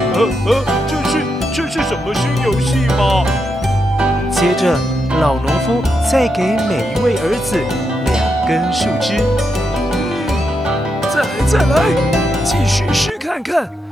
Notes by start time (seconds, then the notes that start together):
Already playing: A1 D3 A3 C4 F#4 D5
0.12 C4 F#4 C5
0.30 G1 G2 B4
0.51 D5
0.66 D3 G3 B3 D4 G4 D5 E5 G5
0.88 D5
1.03 D3 G3 B3 D4 G4 D5 G5
1.40 D2 D3 E5
1.77 A1 A2 G3 B3 D4 G4 D5 G5
2.14 B1 B2 G3 B3 D4 G4 D5 G5
2.37 C5
2.51 C2 C3 B4
2.73 D5
2.88 B2 G3 C4 D4 E4 B4 D5 G5
3.10 C5
3.25 A2 G3 C4 D4 E4 D5 E5 G5
3.62 G1 G2 G5
3.98 D3 G3 B3 D4 G4 D5 G5
4.18 B3 G4
4.35 D3 G3 B3 D4 G4 D5 E5 G5
4.56 B3 G4 D5
4.72 C2 C3 C5
5.09 B2 G3 C4 E4 C5 G5
5.47 C3 G3 C4 E4 C5 E5 G5
5.84 D2 D3 D4 F5
6.04 A3
6.21 B2 D4
6.41 A3
6.58 A2 D4 D5
6.78 D4 C5
6.95 G1 G2 B3 B4
7.15 D4 D5
7.32 B2 G3 B4
7.52 B3 C5
7.69 C3 D4 E5
7.89 G4
8.06 D2 D3 G3 F#5
8.14 A3
8.26 D4
8.43 B3 C4
8.63 D4
8.80 A2 A3 D5
9.00 D4 C5
9.17 G1 G2 B3 B4
9.37 D4 D5
9.53 D3 G3 B3 G4 E5
9.74 B3 G4 D5
9.91 D3 G3 B3 D4 G4 D5
10.11 G4
10.28 D2 D3 G3 E5
10.48 B3
10.65 A2 B3 D4 G4 D5 G5
10.85 G3
11.02 B2 B3 G4 D5 G5
11.22 D4 C5
11.39 C2 C3 G3 B4
11.59 C4 D5
11.76 B1 E3 G3 C4 D4 E4 B4 D5 G5
11.97 G3 C5
12.13 A1 E3 G3 C4 D4 E4 D5 E5 G5
12.34 D4 F5
12.51 G1 G2 G3 G5
12.71 B3
12.88 A1 D3 G3 B3 D4 G4 D5 G5